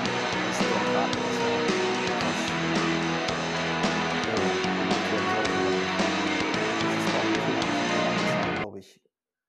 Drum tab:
CC |x-x-x-x-x-x-x-x-|x-x-x-x-x-x-x-x-|x-x-x-x-x-x-x-x-|x-x-x-x-x-x-----|
SD |----o-------o--o|----o-------o---|----o-------o---|----o-------o---|
T1 |----------------|----------------|----------------|-------------o--|
T2 |----------------|----------------|----------------|--------------o-|
FT |----------------|----------------|----------------|---------------o|
BD |o-o-----o------o|o-o-----o------o|o-o-----o------o|o-o---o-o-------|